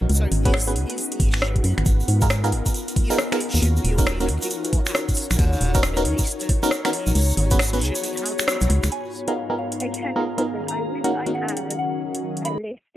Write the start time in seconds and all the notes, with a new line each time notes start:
Already playing: C#4 D#4 F#4 D#5
0.01 A#1
0.09 C#2 B3 G#4, closed hi-hat
0.32 G#1, open hi-hat
0.45 B3 C#4 F#4 G#4 B4, kick, closed hi-hat
0.53 B4, finger snap, cross-stick
0.63 C#4 F#4 G#4 F#5
0.67 B3 B4, closed hi-hat
0.76 C#2, open hi-hat
0.90 closed hi-hat
0.98 closed hi-hat
1.12 closed hi-hat
1.20 G#1, kick, open hi-hat
1.34 finger snap
1.42 cross-stick
1.56 kick, closed hi-hat
1.64 F#2, open hi-hat
1.78 G#1, finger snap, closed hi-hat
1.86 G#1 B3 F4 A#4, kick, closed hi-hat, shaker
1.98 A#4, shaker
2.08 G#2, open hi-hat
2.21 B3 D#4 F4 G#4 A#4, kick, closed hi-hat, shaker
2.30 finger snap, cross-stick, shaker
2.44 B3 D#4 F4 G#4 A#4, closed hi-hat, shaker
2.52 G#1, open hi-hat
2.66 kick, closed hi-hat, shaker
2.74 closed hi-hat, shaker
2.88 closed hi-hat, shaker
2.96 kick, open hi-hat
3.10 B3 D#4 F4 G#4 A#4, shaker
3.18 cross-stick, shaker
3.32 B3 D#4 F4 G#4 A#4, finger snap, closed hi-hat, shaker
3.40 C#4 D#4 F4 F#4, open hi-hat
3.54 D#2, shaker
3.62 D#2, closed hi-hat, shaker
3.77 shaker
3.84 D#1, open hi-hat
3.97 A#3 C#4 D#4 F#4 A#4 C#5, kick, closed hi-hat, shaker
4.06 finger snap, cross-stick, shaker
4.20 A#3 C#4 D#4 F#4 A#4, closed hi-hat, shaker
4.29 D#2, open hi-hat
4.42 closed hi-hat, shaker
4.50 closed hi-hat, shaker
4.64 closed hi-hat, shaker
4.73 kick, open hi-hat
4.86 finger snap, shaker
4.95 cross-stick, shaker
5.09 kick, closed hi-hat, shaker
5.17 open hi-hat
5.31 A#1, finger snap, closed hi-hat, shaker
5.39 D#2 D#4, kick, closed hi-hat
5.53 shaker
5.61 D#1, open hi-hat
5.75 B3 C#4 D#4 F#4 A#4, kick, closed hi-hat, shaker
5.83 finger snap, cross-stick, shaker
5.96 B3 C#4 D#4 F#4 A#4, closed hi-hat, shaker
6.05 D#2, open hi-hat
6.18 kick, closed hi-hat, shaker
6.27 closed hi-hat, shaker
6.41 closed hi-hat, shaker
6.49 kick, open hi-hat
6.63 B3 C#4 D#4 F#4 A#4, shaker
6.71 cross-stick, shaker
6.85 B3 C#4 D#4 F#4 A#4, finger snap, closed hi-hat, shaker
6.93 open hi-hat
7.07 A#1, shaker
7.15 C#2 B3 F#4 G#4, closed hi-hat, shaker
7.29 shaker
7.37 G#1, open hi-hat
7.51 B3 C#4 F#4 G#4 B4, kick, closed hi-hat, shaker
7.59 finger snap, cross-stick, shaker
7.73 B3 C#4 F#4 G#4 B4, closed hi-hat, shaker
7.81 C#2, open hi-hat
7.95 closed hi-hat, shaker
8.04 closed hi-hat, shaker
8.17 closed hi-hat, shaker
8.26 open hi-hat
8.39 finger snap, shaker
8.48 cross-stick, shaker
8.61 B1, closed hi-hat, shaker
8.70 C#2, open hi-hat
8.83 C#2, finger snap, closed hi-hat, shaker
8.92 G#2 B3 D#4 F4 A#4 G#5, closed hi-hat
9.13 A#5
9.28 B3 D#4 F4 G#4 A#4 F5, closed hi-hat
9.50 B3 D#4 F4 G#4 A#4
9.58 F5
9.62 F5
9.72 closed hi-hat
9.80 F5, closed hi-hat
9.94 closed hi-hat
10.02 F5
10.16 B3 D#4 F4 G#4 A#4
10.38 B3 D#4 F4 G#4 A#4, closed hi-hat
10.46 D#3 C#4 D#4 F#4
10.68 A#5, closed hi-hat
11.04 A#3 C#4 D#4 F#4 A#4 F#5, closed hi-hat
11.22 F#3 A#3 C#4 D#4 F#4 A#4
11.26 closed hi-hat
11.35 D#5 F#5
11.48 closed hi-hat
11.57 F#5, closed hi-hat
11.70 closed hi-hat
11.79 F#5
12.15 closed hi-hat
12.37 closed hi-hat
12.45 D#3 D#4 B5, closed hi-hat